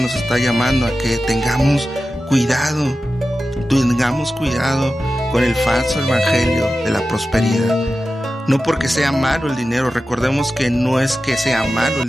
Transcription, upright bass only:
Already playing: D2
0.16 A1
0.69 G1
1.59 D2
2.13 E2
3.03 B1
3.56 A1
4.46 E2
5.00 C2
5.90 G2
6.43 E2
7.33 A#2
7.87 A2
8.76 E2
9.30 D2
10.20 A1
10.73 A1
11.63 E2

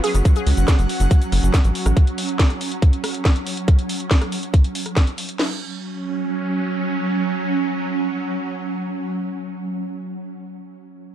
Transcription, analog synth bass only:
0.14 F#1
0.47 C#2
0.57 F#1
0.79 F#1
1.00 F#1
1.32 F#1
1.43 F#1
1.64 A1
1.86 A1

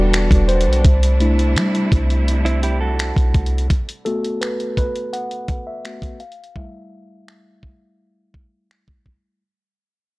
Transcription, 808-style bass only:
Already playing: E1
0.31 E1
0.67 B1
0.85 C2
1.56 G3
1.92 C2
3.17 B1
3.35 C2

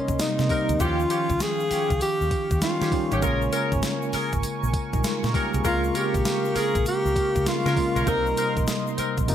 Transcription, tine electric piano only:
Already playing: C3 G3 A#3 D#4
0.19 C3 G3 A#3 D#4
0.50 C3 G3 A#3 D#4
0.80 D#3 F3 C#4 E4
0.88 F4
2.62 D#3 G3 C#4 D#4
2.92 D#3 G3 C#4 G4
3.22 C#3 G#3 A#3 F4
4.94 G3 D#4
5.04 G#3 F4
5.34 A#3 G4
5.54 C4 G#4
5.64 C#3 G#3 A#3 F4
7.46 C#3 G#3 A#3 F4
7.77 C#3 G#3 A#3 F4
8.07 C3 G3 A#3 D#4
9.28 C3 F3 A#3 D#4

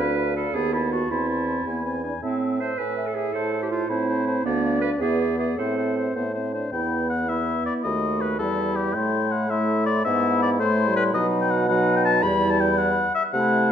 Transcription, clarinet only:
0.00 B4
0.36 A4
0.55 G#4
0.73 E4
0.92 F#4
1.11 E4
2.23 C4
2.60 C5
2.78 B4
3.07 A4
3.15 G#4
3.33 A4
3.62 G4
3.71 F4
3.89 E4
4.44 B3
4.81 B4
5.00 G#4
5.38 G#4
5.57 A4
6.74 E4
7.30 E4
7.84 F#4
8.40 E4
8.95 E4
9.50 E4
10.04 E4
10.60 E4
11.14 D#4
11.69 D#4
12.23 E4
13.34 E4

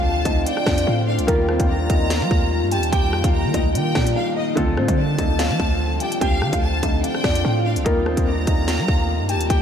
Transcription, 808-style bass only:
Already playing: D2
0.25 D2
0.67 F2
0.87 A2
1.19 C2
1.28 D#2
1.60 D#2
1.90 D#2
2.21 G3
2.31 D#2
2.62 G2
2.77 D#2
2.93 D#2
3.13 F2
3.24 D#2
3.45 D#3
3.54 D2
3.75 D#3
3.95 A#2
4.57 D2
4.77 A2
4.88 D3
5.19 D2
5.50 F3
5.60 D2
6.21 D2
6.42 D3
6.53 D2
6.83 D2
7.24 F2
7.45 A2
7.76 C2
7.86 D#2
8.17 D#2
8.47 D#2
8.79 G3
8.88 D#2
9.20 G2
9.35 D#2
9.50 D#2

